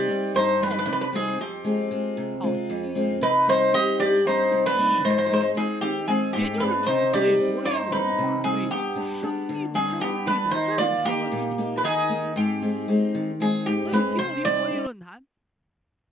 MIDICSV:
0, 0, Header, 1, 4, 480
1, 0, Start_track
1, 0, Tempo, 522193
1, 1283, Time_signature, 7, 3, 24, 8
1, 13666, End_track
2, 0, Start_track
2, 0, Title_t, "Bouzouki"
2, 0, Program_c, 0, 25
2, 0, Note_on_c, 0, 74, 102
2, 293, Note_off_c, 0, 74, 0
2, 329, Note_on_c, 0, 72, 92
2, 550, Note_off_c, 0, 72, 0
2, 580, Note_on_c, 0, 71, 89
2, 636, Note_off_c, 0, 71, 0
2, 649, Note_on_c, 0, 71, 62
2, 706, Note_off_c, 0, 71, 0
2, 723, Note_on_c, 0, 71, 76
2, 777, Note_off_c, 0, 71, 0
2, 787, Note_on_c, 0, 71, 68
2, 840, Note_off_c, 0, 71, 0
2, 851, Note_on_c, 0, 71, 76
2, 910, Note_off_c, 0, 71, 0
2, 930, Note_on_c, 0, 71, 70
2, 984, Note_off_c, 0, 71, 0
2, 1062, Note_on_c, 0, 68, 79
2, 1290, Note_off_c, 0, 68, 0
2, 1294, Note_on_c, 0, 67, 64
2, 1972, Note_off_c, 0, 67, 0
2, 2966, Note_on_c, 0, 71, 85
2, 3207, Note_off_c, 0, 71, 0
2, 3211, Note_on_c, 0, 72, 94
2, 3436, Note_off_c, 0, 72, 0
2, 3439, Note_on_c, 0, 75, 97
2, 3664, Note_off_c, 0, 75, 0
2, 3674, Note_on_c, 0, 74, 102
2, 3901, Note_off_c, 0, 74, 0
2, 3923, Note_on_c, 0, 72, 95
2, 4282, Note_off_c, 0, 72, 0
2, 4285, Note_on_c, 0, 71, 91
2, 4618, Note_off_c, 0, 71, 0
2, 4639, Note_on_c, 0, 72, 85
2, 4679, Note_off_c, 0, 72, 0
2, 4690, Note_on_c, 0, 72, 60
2, 4752, Note_off_c, 0, 72, 0
2, 4763, Note_on_c, 0, 72, 75
2, 4827, Note_off_c, 0, 72, 0
2, 4838, Note_on_c, 0, 72, 65
2, 4892, Note_off_c, 0, 72, 0
2, 4903, Note_on_c, 0, 72, 74
2, 4958, Note_off_c, 0, 72, 0
2, 4969, Note_on_c, 0, 72, 68
2, 5041, Note_off_c, 0, 72, 0
2, 5121, Note_on_c, 0, 68, 80
2, 5339, Note_off_c, 0, 68, 0
2, 5343, Note_on_c, 0, 67, 83
2, 5582, Note_off_c, 0, 67, 0
2, 5586, Note_on_c, 0, 68, 77
2, 5815, Note_off_c, 0, 68, 0
2, 5819, Note_on_c, 0, 67, 80
2, 6067, Note_on_c, 0, 71, 84
2, 6077, Note_off_c, 0, 67, 0
2, 6305, Note_off_c, 0, 71, 0
2, 6309, Note_on_c, 0, 72, 81
2, 6554, Note_off_c, 0, 72, 0
2, 6558, Note_on_c, 0, 74, 96
2, 7032, Note_off_c, 0, 74, 0
2, 7036, Note_on_c, 0, 72, 91
2, 7261, Note_off_c, 0, 72, 0
2, 7282, Note_on_c, 0, 71, 81
2, 7727, Note_off_c, 0, 71, 0
2, 7758, Note_on_c, 0, 68, 79
2, 7982, Note_off_c, 0, 68, 0
2, 8005, Note_on_c, 0, 67, 69
2, 8685, Note_off_c, 0, 67, 0
2, 8962, Note_on_c, 0, 68, 79
2, 9200, Note_off_c, 0, 68, 0
2, 9203, Note_on_c, 0, 67, 84
2, 9441, Note_on_c, 0, 71, 90
2, 9448, Note_off_c, 0, 67, 0
2, 9660, Note_off_c, 0, 71, 0
2, 9664, Note_on_c, 0, 72, 90
2, 9905, Note_off_c, 0, 72, 0
2, 9909, Note_on_c, 0, 74, 99
2, 10160, Note_on_c, 0, 67, 87
2, 10161, Note_off_c, 0, 74, 0
2, 10824, Note_on_c, 0, 71, 66
2, 10835, Note_off_c, 0, 67, 0
2, 10884, Note_off_c, 0, 71, 0
2, 10889, Note_on_c, 0, 68, 88
2, 11331, Note_off_c, 0, 68, 0
2, 11372, Note_on_c, 0, 67, 72
2, 12332, Note_on_c, 0, 68, 78
2, 12529, Note_off_c, 0, 67, 0
2, 12549, Note_off_c, 0, 68, 0
2, 12557, Note_on_c, 0, 67, 85
2, 12781, Note_off_c, 0, 67, 0
2, 12808, Note_on_c, 0, 71, 89
2, 13036, Note_off_c, 0, 71, 0
2, 13040, Note_on_c, 0, 72, 90
2, 13263, Note_off_c, 0, 72, 0
2, 13280, Note_on_c, 0, 74, 103
2, 13666, Note_off_c, 0, 74, 0
2, 13666, End_track
3, 0, Start_track
3, 0, Title_t, "Mandolin"
3, 0, Program_c, 1, 25
3, 0, Note_on_c, 1, 67, 85
3, 297, Note_off_c, 1, 67, 0
3, 339, Note_on_c, 1, 63, 71
3, 555, Note_off_c, 1, 63, 0
3, 573, Note_on_c, 1, 62, 82
3, 633, Note_off_c, 1, 62, 0
3, 651, Note_on_c, 1, 62, 57
3, 706, Note_off_c, 1, 62, 0
3, 726, Note_on_c, 1, 62, 66
3, 779, Note_off_c, 1, 62, 0
3, 791, Note_on_c, 1, 62, 56
3, 846, Note_off_c, 1, 62, 0
3, 857, Note_on_c, 1, 62, 59
3, 913, Note_off_c, 1, 62, 0
3, 927, Note_on_c, 1, 62, 54
3, 983, Note_off_c, 1, 62, 0
3, 1058, Note_on_c, 1, 60, 69
3, 1274, Note_off_c, 1, 60, 0
3, 1296, Note_on_c, 1, 60, 61
3, 1973, Note_off_c, 1, 60, 0
3, 2966, Note_on_c, 1, 63, 78
3, 3187, Note_off_c, 1, 63, 0
3, 3204, Note_on_c, 1, 63, 83
3, 3426, Note_off_c, 1, 63, 0
3, 3442, Note_on_c, 1, 67, 82
3, 3665, Note_off_c, 1, 67, 0
3, 3683, Note_on_c, 1, 67, 79
3, 3905, Note_off_c, 1, 67, 0
3, 3923, Note_on_c, 1, 63, 82
3, 4257, Note_off_c, 1, 63, 0
3, 4291, Note_on_c, 1, 62, 84
3, 4621, Note_off_c, 1, 62, 0
3, 4637, Note_on_c, 1, 63, 75
3, 4703, Note_off_c, 1, 63, 0
3, 4720, Note_on_c, 1, 63, 56
3, 4762, Note_off_c, 1, 63, 0
3, 4773, Note_on_c, 1, 63, 65
3, 4840, Note_off_c, 1, 63, 0
3, 4858, Note_on_c, 1, 63, 57
3, 4912, Note_off_c, 1, 63, 0
3, 4923, Note_on_c, 1, 63, 65
3, 4971, Note_off_c, 1, 63, 0
3, 4982, Note_on_c, 1, 63, 56
3, 5048, Note_off_c, 1, 63, 0
3, 5128, Note_on_c, 1, 60, 71
3, 5343, Note_off_c, 1, 60, 0
3, 5355, Note_on_c, 1, 60, 68
3, 5581, Note_off_c, 1, 60, 0
3, 5602, Note_on_c, 1, 60, 69
3, 5824, Note_off_c, 1, 60, 0
3, 5835, Note_on_c, 1, 60, 64
3, 6061, Note_off_c, 1, 60, 0
3, 6087, Note_on_c, 1, 62, 69
3, 6307, Note_off_c, 1, 62, 0
3, 6322, Note_on_c, 1, 63, 74
3, 6544, Note_off_c, 1, 63, 0
3, 6568, Note_on_c, 1, 67, 81
3, 7011, Note_off_c, 1, 67, 0
3, 7038, Note_on_c, 1, 63, 70
3, 7262, Note_off_c, 1, 63, 0
3, 7285, Note_on_c, 1, 63, 77
3, 7729, Note_off_c, 1, 63, 0
3, 7757, Note_on_c, 1, 60, 64
3, 7981, Note_off_c, 1, 60, 0
3, 8009, Note_on_c, 1, 59, 60
3, 8687, Note_off_c, 1, 59, 0
3, 8972, Note_on_c, 1, 60, 72
3, 9189, Note_off_c, 1, 60, 0
3, 9212, Note_on_c, 1, 59, 69
3, 9429, Note_off_c, 1, 59, 0
3, 9454, Note_on_c, 1, 62, 75
3, 9670, Note_off_c, 1, 62, 0
3, 9697, Note_on_c, 1, 63, 80
3, 9912, Note_off_c, 1, 63, 0
3, 9932, Note_on_c, 1, 65, 82
3, 10149, Note_off_c, 1, 65, 0
3, 10162, Note_on_c, 1, 58, 77
3, 10779, Note_off_c, 1, 58, 0
3, 10809, Note_on_c, 1, 62, 56
3, 10871, Note_off_c, 1, 62, 0
3, 10881, Note_on_c, 1, 63, 69
3, 11327, Note_off_c, 1, 63, 0
3, 11362, Note_on_c, 1, 60, 62
3, 12524, Note_off_c, 1, 60, 0
3, 13666, End_track
4, 0, Start_track
4, 0, Title_t, "Steel-string acoustic guitar"
4, 0, Program_c, 2, 25
4, 76, Note_on_c, 2, 55, 49
4, 81, Note_on_c, 2, 60, 42
4, 89, Note_on_c, 2, 63, 47
4, 317, Note_on_c, 2, 43, 66
4, 463, Note_off_c, 2, 55, 0
4, 466, Note_off_c, 2, 60, 0
4, 467, Note_off_c, 2, 63, 0
4, 558, Note_on_c, 2, 55, 47
4, 565, Note_on_c, 2, 60, 46
4, 570, Note_on_c, 2, 63, 49
4, 786, Note_off_c, 2, 43, 0
4, 794, Note_on_c, 2, 48, 66
4, 944, Note_off_c, 2, 55, 0
4, 948, Note_off_c, 2, 60, 0
4, 949, Note_off_c, 2, 63, 0
4, 1037, Note_on_c, 2, 55, 51
4, 1040, Note_on_c, 2, 60, 48
4, 1048, Note_on_c, 2, 63, 49
4, 1231, Note_off_c, 2, 55, 0
4, 1234, Note_off_c, 2, 60, 0
4, 1236, Note_off_c, 2, 63, 0
4, 1264, Note_off_c, 2, 48, 0
4, 1279, Note_on_c, 2, 41, 63
4, 1512, Note_on_c, 2, 56, 51
4, 1517, Note_on_c, 2, 60, 46
4, 1523, Note_on_c, 2, 65, 45
4, 1743, Note_off_c, 2, 56, 0
4, 1746, Note_off_c, 2, 60, 0
4, 1747, Note_off_c, 2, 41, 0
4, 1751, Note_off_c, 2, 65, 0
4, 1754, Note_on_c, 2, 56, 53
4, 1761, Note_on_c, 2, 60, 43
4, 1762, Note_on_c, 2, 65, 52
4, 1996, Note_on_c, 2, 48, 69
4, 2142, Note_off_c, 2, 56, 0
4, 2144, Note_off_c, 2, 60, 0
4, 2146, Note_off_c, 2, 65, 0
4, 2232, Note_on_c, 2, 56, 48
4, 2238, Note_on_c, 2, 60, 48
4, 2242, Note_on_c, 2, 65, 53
4, 2465, Note_off_c, 2, 48, 0
4, 2479, Note_on_c, 2, 41, 67
4, 2620, Note_off_c, 2, 56, 0
4, 2624, Note_off_c, 2, 60, 0
4, 2626, Note_off_c, 2, 65, 0
4, 2714, Note_on_c, 2, 56, 51
4, 2719, Note_on_c, 2, 60, 49
4, 2726, Note_on_c, 2, 65, 56
4, 2910, Note_off_c, 2, 56, 0
4, 2912, Note_off_c, 2, 60, 0
4, 2917, Note_off_c, 2, 65, 0
4, 2946, Note_off_c, 2, 41, 0
4, 2953, Note_on_c, 2, 48, 68
4, 3192, Note_on_c, 2, 55, 47
4, 3202, Note_on_c, 2, 60, 40
4, 3202, Note_on_c, 2, 63, 53
4, 3417, Note_off_c, 2, 55, 0
4, 3421, Note_off_c, 2, 60, 0
4, 3423, Note_off_c, 2, 48, 0
4, 3425, Note_off_c, 2, 63, 0
4, 3428, Note_on_c, 2, 55, 47
4, 3432, Note_on_c, 2, 60, 45
4, 3436, Note_on_c, 2, 63, 53
4, 3672, Note_on_c, 2, 43, 70
4, 3817, Note_off_c, 2, 55, 0
4, 3820, Note_off_c, 2, 60, 0
4, 3822, Note_off_c, 2, 63, 0
4, 3910, Note_on_c, 2, 55, 54
4, 3921, Note_on_c, 2, 60, 44
4, 3923, Note_on_c, 2, 63, 53
4, 4142, Note_off_c, 2, 43, 0
4, 4153, Note_on_c, 2, 48, 72
4, 4301, Note_off_c, 2, 55, 0
4, 4302, Note_off_c, 2, 60, 0
4, 4306, Note_off_c, 2, 63, 0
4, 4381, Note_on_c, 2, 55, 50
4, 4388, Note_on_c, 2, 60, 46
4, 4390, Note_on_c, 2, 63, 57
4, 4582, Note_off_c, 2, 55, 0
4, 4583, Note_off_c, 2, 60, 0
4, 4587, Note_off_c, 2, 63, 0
4, 4623, Note_off_c, 2, 48, 0
4, 4631, Note_on_c, 2, 44, 68
4, 4873, Note_on_c, 2, 56, 49
4, 4881, Note_on_c, 2, 60, 41
4, 4884, Note_on_c, 2, 63, 53
4, 5092, Note_off_c, 2, 56, 0
4, 5095, Note_off_c, 2, 60, 0
4, 5101, Note_off_c, 2, 44, 0
4, 5101, Note_off_c, 2, 63, 0
4, 5102, Note_on_c, 2, 56, 45
4, 5110, Note_on_c, 2, 60, 41
4, 5112, Note_on_c, 2, 63, 53
4, 5348, Note_on_c, 2, 51, 66
4, 5494, Note_off_c, 2, 56, 0
4, 5496, Note_off_c, 2, 60, 0
4, 5499, Note_off_c, 2, 63, 0
4, 5588, Note_on_c, 2, 56, 50
4, 5593, Note_on_c, 2, 60, 45
4, 5599, Note_on_c, 2, 63, 44
4, 5820, Note_off_c, 2, 51, 0
4, 5839, Note_on_c, 2, 44, 68
4, 5977, Note_off_c, 2, 56, 0
4, 5980, Note_off_c, 2, 60, 0
4, 5981, Note_off_c, 2, 63, 0
4, 6074, Note_on_c, 2, 56, 49
4, 6082, Note_on_c, 2, 60, 44
4, 6084, Note_on_c, 2, 63, 44
4, 6269, Note_off_c, 2, 56, 0
4, 6272, Note_off_c, 2, 63, 0
4, 6274, Note_off_c, 2, 60, 0
4, 6305, Note_off_c, 2, 44, 0
4, 6320, Note_on_c, 2, 48, 65
4, 6553, Note_on_c, 2, 55, 48
4, 6561, Note_on_c, 2, 60, 38
4, 6562, Note_on_c, 2, 63, 56
4, 6780, Note_off_c, 2, 55, 0
4, 6781, Note_off_c, 2, 60, 0
4, 6785, Note_off_c, 2, 48, 0
4, 6788, Note_off_c, 2, 63, 0
4, 6790, Note_on_c, 2, 55, 49
4, 6796, Note_on_c, 2, 60, 40
4, 6799, Note_on_c, 2, 63, 52
4, 7029, Note_on_c, 2, 43, 64
4, 7178, Note_off_c, 2, 55, 0
4, 7179, Note_off_c, 2, 60, 0
4, 7183, Note_off_c, 2, 63, 0
4, 7270, Note_on_c, 2, 55, 47
4, 7277, Note_on_c, 2, 60, 39
4, 7278, Note_on_c, 2, 63, 56
4, 7500, Note_off_c, 2, 43, 0
4, 7524, Note_on_c, 2, 48, 67
4, 7658, Note_off_c, 2, 55, 0
4, 7660, Note_off_c, 2, 60, 0
4, 7663, Note_off_c, 2, 63, 0
4, 7758, Note_on_c, 2, 55, 53
4, 7763, Note_on_c, 2, 60, 40
4, 7765, Note_on_c, 2, 63, 56
4, 7952, Note_off_c, 2, 55, 0
4, 7952, Note_off_c, 2, 60, 0
4, 7955, Note_off_c, 2, 63, 0
4, 7987, Note_off_c, 2, 48, 0
4, 8002, Note_on_c, 2, 43, 65
4, 8230, Note_on_c, 2, 55, 48
4, 8238, Note_on_c, 2, 62, 51
4, 8241, Note_on_c, 2, 59, 41
4, 8466, Note_off_c, 2, 43, 0
4, 8467, Note_off_c, 2, 55, 0
4, 8471, Note_off_c, 2, 59, 0
4, 8477, Note_off_c, 2, 62, 0
4, 8478, Note_on_c, 2, 55, 49
4, 8482, Note_on_c, 2, 59, 45
4, 8488, Note_on_c, 2, 62, 51
4, 8724, Note_on_c, 2, 50, 69
4, 8862, Note_off_c, 2, 55, 0
4, 8865, Note_off_c, 2, 59, 0
4, 8868, Note_off_c, 2, 62, 0
4, 8955, Note_on_c, 2, 55, 49
4, 8961, Note_on_c, 2, 59, 45
4, 8966, Note_on_c, 2, 62, 55
4, 9187, Note_off_c, 2, 50, 0
4, 9194, Note_on_c, 2, 43, 69
4, 9341, Note_off_c, 2, 55, 0
4, 9344, Note_off_c, 2, 59, 0
4, 9347, Note_off_c, 2, 62, 0
4, 9435, Note_on_c, 2, 55, 54
4, 9443, Note_on_c, 2, 59, 39
4, 9443, Note_on_c, 2, 62, 55
4, 9630, Note_off_c, 2, 55, 0
4, 9632, Note_off_c, 2, 59, 0
4, 9634, Note_off_c, 2, 62, 0
4, 9662, Note_off_c, 2, 43, 0
4, 9671, Note_on_c, 2, 51, 68
4, 9919, Note_on_c, 2, 58, 48
4, 9923, Note_on_c, 2, 63, 43
4, 9932, Note_on_c, 2, 67, 42
4, 10141, Note_off_c, 2, 51, 0
4, 10149, Note_off_c, 2, 58, 0
4, 10153, Note_off_c, 2, 63, 0
4, 10153, Note_off_c, 2, 67, 0
4, 10159, Note_on_c, 2, 58, 48
4, 10164, Note_on_c, 2, 63, 44
4, 10165, Note_on_c, 2, 67, 46
4, 10403, Note_on_c, 2, 46, 66
4, 10544, Note_off_c, 2, 58, 0
4, 10546, Note_off_c, 2, 63, 0
4, 10546, Note_off_c, 2, 67, 0
4, 10646, Note_on_c, 2, 58, 48
4, 10651, Note_on_c, 2, 63, 45
4, 10654, Note_on_c, 2, 67, 47
4, 10867, Note_off_c, 2, 46, 0
4, 10886, Note_on_c, 2, 51, 70
4, 11027, Note_off_c, 2, 58, 0
4, 11030, Note_off_c, 2, 63, 0
4, 11030, Note_off_c, 2, 67, 0
4, 11116, Note_on_c, 2, 58, 50
4, 11124, Note_on_c, 2, 63, 42
4, 11128, Note_on_c, 2, 67, 53
4, 11310, Note_off_c, 2, 58, 0
4, 11312, Note_off_c, 2, 63, 0
4, 11316, Note_off_c, 2, 67, 0
4, 11348, Note_off_c, 2, 51, 0
4, 11360, Note_on_c, 2, 44, 68
4, 11599, Note_on_c, 2, 56, 47
4, 11603, Note_on_c, 2, 60, 46
4, 11611, Note_on_c, 2, 63, 44
4, 11825, Note_off_c, 2, 44, 0
4, 11828, Note_off_c, 2, 56, 0
4, 11833, Note_off_c, 2, 60, 0
4, 11837, Note_off_c, 2, 63, 0
4, 11839, Note_on_c, 2, 56, 51
4, 11844, Note_on_c, 2, 60, 45
4, 11848, Note_on_c, 2, 63, 54
4, 12084, Note_on_c, 2, 51, 67
4, 12223, Note_off_c, 2, 56, 0
4, 12226, Note_off_c, 2, 60, 0
4, 12228, Note_off_c, 2, 63, 0
4, 12318, Note_on_c, 2, 56, 49
4, 12325, Note_on_c, 2, 60, 44
4, 12330, Note_on_c, 2, 63, 57
4, 12547, Note_off_c, 2, 51, 0
4, 12564, Note_on_c, 2, 44, 65
4, 12702, Note_off_c, 2, 56, 0
4, 12707, Note_off_c, 2, 60, 0
4, 12710, Note_off_c, 2, 63, 0
4, 12795, Note_on_c, 2, 56, 53
4, 12802, Note_on_c, 2, 60, 45
4, 12806, Note_on_c, 2, 63, 52
4, 12991, Note_off_c, 2, 56, 0
4, 12993, Note_off_c, 2, 60, 0
4, 12993, Note_off_c, 2, 63, 0
4, 13027, Note_off_c, 2, 44, 0
4, 13044, Note_on_c, 2, 48, 69
4, 13282, Note_on_c, 2, 55, 48
4, 13288, Note_on_c, 2, 60, 40
4, 13288, Note_on_c, 2, 63, 52
4, 13508, Note_off_c, 2, 48, 0
4, 13508, Note_off_c, 2, 55, 0
4, 13514, Note_off_c, 2, 60, 0
4, 13515, Note_off_c, 2, 63, 0
4, 13519, Note_on_c, 2, 55, 49
4, 13524, Note_on_c, 2, 60, 42
4, 13530, Note_on_c, 2, 63, 41
4, 13666, Note_off_c, 2, 55, 0
4, 13666, Note_off_c, 2, 60, 0
4, 13666, Note_off_c, 2, 63, 0
4, 13666, End_track
0, 0, End_of_file